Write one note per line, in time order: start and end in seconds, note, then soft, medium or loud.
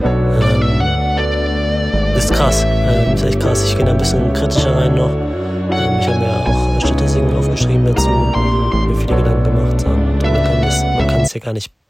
0.01 0.82 B1 loud
0.01 4.52 A3 medium
0.01 1.08 B3 medium
0.01 2.27 B3 medium
0.01 1.09 D4 medium
0.01 2.27 D4 medium
0.01 1.10 F#4 medium
0.01 1.10 A4 medium
0.06 1.11 C#5 loud
0.42 0.61 D5 medium
0.61 0.80 E5 medium
0.80 1.89 D2 medium
0.80 1.18 F#5 loud
1.15 2.22 B3 medium
1.15 2.22 D4 medium
1.15 2.23 F#4 medium
1.15 2.23 A4 medium
1.15 2.26 D5 loud
1.19 2.24 D5 medium
1.93 2.27 G#1 medium
2.28 3.01 A1 loud
2.28 3.35 B3 medium
2.28 3.36 E4 medium
2.28 4.54 G4 medium
2.28 3.36 G4 medium
2.28 3.37 A4 medium
2.28 6.78 C#5 medium
2.28 3.11 E5 medium
2.32 3.37 C#5 medium
3.06 3.77 G1 medium
3.42 4.48 B3 medium
3.42 4.49 E4 medium
3.42 4.49 G4 medium
3.42 3.81 A4 medium
3.46 3.82 C#5 loud
3.82 4.21 F#1 medium
3.82 3.99 E5 medium
3.82 3.99 G5 medium
4.01 4.18 F#5 medium
4.20 4.53 C#2 loud
4.20 4.37 C#5 medium
4.20 4.37 E5 medium
4.39 4.57 A4 medium
4.39 4.58 C#5 medium
4.55 5.34 D2 loud
4.55 6.80 D3 medium
4.55 5.62 D4 loud
4.55 5.62 E4 medium
4.55 6.80 F#4 medium
4.55 5.63 F#4 medium
4.55 5.63 A4 medium
4.60 5.64 C#5 loud
5.33 6.41 F#2 medium
5.68 6.75 D4 medium
5.68 6.75 E4 medium
5.68 6.76 F#4 medium
5.68 6.76 A4 medium
5.72 6.77 C#5 medium
5.72 6.08 F#5 loud
6.08 6.45 G#5 loud
6.46 6.80 B1 medium
6.46 6.81 G#5 medium
6.80 7.55 C#2 loud
6.80 7.95 C#3 medium
6.80 7.94 E3 medium
6.80 7.88 B3 medium
6.80 7.95 B3 medium
6.80 7.88 D#4 medium
6.80 7.89 E4 medium
6.80 7.90 G#4 medium
6.80 7.94 D#5 medium
6.85 7.90 C#5 medium
7.60 7.93 B1 medium
7.94 8.31 C2 loud
7.94 9.08 C3 medium
7.94 9.03 A3 medium
7.94 9.01 A#3 medium
7.94 9.08 C4 medium
7.94 9.08 D4 medium
7.94 9.02 E4 medium
7.94 9.08 E4 medium
7.94 9.08 G4 medium
7.94 9.02 G4 medium
7.94 8.34 A#5 medium
7.99 8.04 C5 medium
8.05 9.07 D5 medium
8.35 8.68 A#1 medium
8.35 8.71 C6 loud
8.72 9.06 A1 loud
8.72 8.82 C6 medium
9.08 9.81 B1 loud
9.08 11.29 A3 medium
9.08 10.14 B3 medium
9.08 11.29 B3 medium
9.08 10.15 D4 medium
9.08 11.29 D4 medium
9.08 10.16 F#4 medium
9.08 10.16 A4 medium
9.12 10.17 C#5 medium
9.86 10.94 C#2 medium
10.21 11.28 B3 medium
10.21 11.28 D4 medium
10.21 11.29 F#4 medium
10.21 11.29 A4 medium
10.21 10.62 E5 loud
10.26 11.29 B4 medium
10.63 11.00 F#5 loud
10.99 11.29 C#2 medium
10.99 11.29 E5 medium